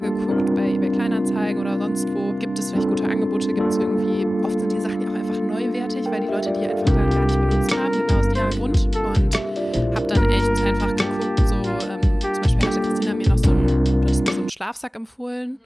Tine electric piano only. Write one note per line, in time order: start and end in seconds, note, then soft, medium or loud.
0.00 0.23 G3 medium
0.00 0.23 A#3 medium
0.00 0.24 D4 medium
0.00 0.24 F4 medium
0.00 0.32 G4 medium
0.00 0.28 A4 medium
0.28 1.79 G3 loud
0.28 1.80 C4 loud
0.28 1.80 D4 medium
0.28 0.37 E4 medium
0.28 1.81 A#4 loud
0.37 1.84 F4 medium
2.75 3.52 G3 medium
2.75 3.52 C4 medium
2.75 3.53 D4 medium
2.75 3.53 F4 medium
2.75 3.53 A4 loud
3.57 5.08 G3 loud
3.57 5.09 A#3 medium
3.57 5.09 D4 medium
3.57 5.10 F4 medium
3.57 5.10 A4 loud
6.06 6.28 A#4 medium
6.06 6.28 G5 medium
6.29 6.45 G4 medium
6.29 6.45 E5 medium
6.46 6.69 F4 medium
6.46 6.68 D5 medium
6.69 7.09 A4 medium
6.69 7.08 F5 medium
6.85 8.37 G3 medium
6.85 8.37 C4 medium
6.85 8.37 D4 medium
6.85 6.95 E4 medium
6.85 8.38 A#4 medium
6.94 8.41 F4 medium
9.34 9.56 G4 medium
9.34 9.56 E5 medium
9.57 9.74 F4 medium
9.57 9.74 D5 medium
9.73 9.97 E4 medium
9.73 9.96 C5 medium
9.98 10.14 D4 soft
9.98 10.15 A#4 medium
10.13 11.65 G3 medium
10.13 11.66 A#3 medium
10.13 11.66 D4 medium
10.13 11.66 F4 medium
10.13 11.67 A#4 medium
12.61 13.38 G3 medium
12.61 13.38 A#3 medium
12.61 13.39 D4 medium
12.61 13.39 F4 medium
12.61 13.39 A4 medium
13.43 14.50 G3 medium
13.43 14.50 C4 medium
13.43 14.50 D4 medium
13.43 14.50 F4 medium
13.43 14.50 A#4 loud